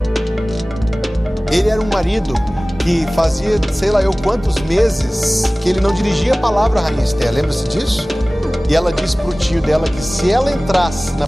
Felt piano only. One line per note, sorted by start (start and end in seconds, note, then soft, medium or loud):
0.00 0.77 B4 loud
1.03 1.26 C5 medium
1.25 1.48 D#5 medium
1.47 1.93 F5 loud
1.91 2.37 G5 loud
2.35 2.58 G#5 loud
2.57 3.03 G5 loud
3.01 3.24 F5 loud
3.23 4.08 C5 medium
4.77 5.19 D5 loud
5.44 5.90 G5 loud
5.88 6.34 A5 loud
6.31 6.78 F#5 loud
6.76 6.81 E5 loud
6.98 7.83 D5 medium
8.30 8.99 A#4 loud
8.97 9.20 D#5 loud
9.19 9.42 D5 loud
9.41 11.26 C5 medium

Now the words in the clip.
ele era um marido que fazia, sei lá eu quantos meses que ele não dirigia a palavra à rainha Esther. Lembra-se disso? E ela disse para o tio dela que se ela entrasse na